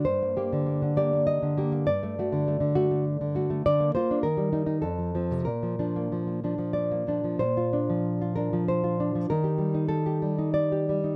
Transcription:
\new Staff \with { instrumentName = "Nylon-string guitar" } { \time 3/4 \key d \phrygian \tempo 4 = 97 << { c''4. d''8 ees''4 | d''4. fis'8 r4 | \key bes \major d''8 c''8 bes'4 a'4 | bes'2 d''4 |
c''4. bes'8 c''4 | bes'4 a'4 d''4 | } \\ { g,16 bes16 <bes g'>16 d16 bes16 d16 <bes g'>16 bes8 d16 <bes g'>16 bes16 | g,16 a16 <a fis'>16 d16 a16 d16 a16 a8 d16 <a fis'>16 a16 | d16 bes16 <bes f'>16 d'16 ees16 g16 <g ees'>16 ees'16 f,16 f16 <f c'>16 c16 | bes,16 f16 <f d'>16 bes16 f16 bes16 <f d'>16 f8 bes16 <f d'>16 f16 |
bes,16 f'16 d'16 f8 f'16 d'16 f8 f'16 d'16 f16 | ees16 g'16 g16 ees'8 g'16 g16 ees'8 g'16 g16 ees'16 | } >> }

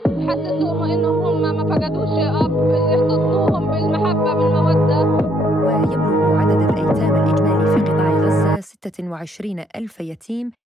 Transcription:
<<
  \new Staff \with { instrumentName = "Violin section" } { \time 4/4 \key gis \minor \tempo 4 = 140 << { cis''8 cis''8 cis''8 ais'2~ ais'8 | dis''8 dis''8 dis''8 b'2~ b'8 | dis''8 dis''8 dis''8 b'2~ b'8 | dis''8 dis''8 cis''8 ais'2~ ais'8 |
cis''8 cis''8 cis''8 ais'2~ ais'8 | } \\ { r16 dis'16 r16 dis'16 r16 dis'16 r2 r8 | r16 gis'16 r16 gis'16 r16 gis'16 r2 r8 | r16 gis'16 r16 gis'16 r16 gis'16 r2 r8 | r16 gis'16 r16 gis'16 r16 gis'16 r2 r8 |
r16 dis'16 r16 dis'16 r16 dis'16 r2 r8 | } >> }
  \new Staff \with { instrumentName = "Supersaw synth" } { \time 4/4 \key gis \minor << { dis''1~ | dis''1~ | dis''1~ | dis''1 |
cis''1 | } \\ { <gis, dis dis' gis'>1~ | <gis, dis dis' gis'>1~ | <gis, dis dis' gis'>1~ | <gis, dis dis' gis'>1~ |
<gis, dis dis' gis'>1 | } >> }
  \new DrumStaff \with { instrumentName = "Drums" } \drummode { \time 4/4 bd4 r4 r4 r4 | bd4 r8 bd8 r4 r4 | bd4 r4 r4 r4 | bd4 r8 bd8 r4 r8 bd8 |
<hh bd>8. hh16 hh4 <hh sn>8 hh16 hh16 hh8 hh8 | }
>>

